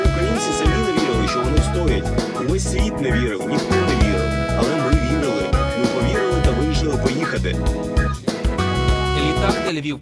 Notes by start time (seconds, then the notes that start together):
Already playing: E4
0.04 C#2, muted clean electric guitar stroke, kick, closed hi-hat, shaker
0.21 E3 G#3 B3 D#4, muted clean electric guitar stroke, closed hi-hat, shaker
0.35 G#4, closed hi-hat, shaker
0.52 muted fingered electric bass stroke, closed hi-hat, shaker
0.66 C#2 B3 E4 F#4 G#4 D#5, kick, closed hi-hat, shaker
0.83 muted clean electric guitar stroke, closed hi-hat, shaker
0.95 E3 G#3 B3 E4, muted clean electric guitar stroke, muted fingered electric bass stroke, snare, shaker
1.13 B1, closed hi-hat, shaker
1.27 B3 E4 G#4 D#5, closed hi-hat, shaker
1.44 C2, muted clean electric guitar stroke, closed hi-hat, shaker
1.57 C#2 B3 E4 G#4 D#5, kick, closed hi-hat, shaker
1.74 muted clean electric guitar stroke, closed hi-hat, shaker
1.87 E3 G#3 B3 F#4, muted clean electric guitar stroke, kick, closed hi-hat, shaker
2.05 G#1 B3 E4 G#4 D#5, closed hi-hat, shaker
2.18 snare, shaker
2.35 B3 E4 G#4 D#5, closed hi-hat, shaker
2.48 B1, muted clean electric guitar stroke, closed hi-hat, shaker
2.65 E3 G#3 B3 D#4, muted clean electric guitar stroke, closed hi-hat, shaker
2.79 kick, shaker
2.96 muted fingered electric bass stroke, shaker
3.10 C#2 B3 E4 G#4 D#5, shaker
3.27 muted clean electric guitar stroke, shaker
3.39 E3 G#3 B3 F#4, muted clean electric guitar stroke, shaker
3.57 snare, shaker
3.70 F#2 B3 E4 F#4 G#4 D#5, snare, shaker
3.87 C2, muted clean electric guitar stroke, snare, shaker
4.01 C#2 B3 E4 G#4 D#5, kick, closed hi-hat, shaker
4.18 muted clean electric guitar stroke, closed hi-hat, shaker
4.31 D#3 G#3 B3 E4, muted clean electric guitar stroke, closed hi-hat, shaker
4.37 E3
4.48 B1 B3 E4 G#4 D#5, closed hi-hat, shaker
4.62 E4, snare, shaker
4.78 B3 E4 G#4 D#5, closed hi-hat, shaker
4.92 C#2, muted clean electric guitar stroke, kick, closed hi-hat, shaker
5.09 E3 G#3 B3 F#4, muted clean electric guitar stroke, closed hi-hat, shaker
5.22 C#4, closed hi-hat, shaker
5.39 muted fingered electric bass stroke, closed hi-hat, shaker
5.53 C#2 B3 C#4 E4 G#4 D#5, kick, closed hi-hat, shaker
5.70 muted clean electric guitar stroke, closed hi-hat, shaker
5.83 D#3 G#3 B3 D#4, muted clean electric guitar stroke, muted fingered electric bass stroke, snare, shaker
5.90 E3
6.00 B1, muted clean electric guitar stroke, closed hi-hat, shaker
6.13 B3 E4 G#4 D#5, closed hi-hat, shaker
6.31 C2, muted clean electric guitar stroke, closed hi-hat, shaker
6.44 C#2 B3 E4 G#4 D#5, kick, closed hi-hat, shaker
6.61 muted clean electric guitar stroke, closed hi-hat, shaker
6.74 E3 G#3 B3 F#4, muted clean electric guitar stroke, kick, closed hi-hat, shaker
6.92 G#1 B3 E4 G#4 D#5, closed hi-hat, shaker
7.05 snare, shaker
7.22 B3 E4 G#4 D#5, closed hi-hat, shaker
7.36 B1, muted clean electric guitar stroke, closed hi-hat, shaker
7.53 E3 G#3 B3 D#4, muted clean electric guitar stroke, closed hi-hat, shaker
7.66 kick, closed hi-hat, shaker
7.83 muted fingered electric bass stroke, closed hi-hat, shaker
7.96 C#2 B3 E4 G#4 D#5, kick, closed hi-hat, shaker
8.14 muted clean electric guitar stroke, closed hi-hat, shaker
8.27 E3 G#3 B3 E4, muted clean electric guitar stroke, snare, shaker
8.43 muted clean electric guitar stroke, kick, closed hi-hat, shaker
8.58 F#2 B3 E4 F#4 G#4 D#5, snare, closed hi-hat, shaker
8.75 C2, muted clean electric guitar stroke, closed hi-hat, shaker
8.88 C#2 B3 E4 G#4 D#5, kick, closed hi-hat, shaker
9.05 muted clean electric guitar stroke, closed hi-hat, shaker
9.18 E3 G#3 B3 F#4, muted clean electric guitar stroke, closed hi-hat, shaker
9.36 B1 B3 E4 G#4 D#5, closed hi-hat, shaker
9.49 E4, snare, shaker
9.66 G#4 D#5, closed hi-hat, shaker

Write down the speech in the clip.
українці самі не вірили, що вони встоять. Увесь світ не вірив, ніхто не вірив. Але ми вірили. Ми повірили та вирішили поїхати. и решили поехать. Літак Тель-Авів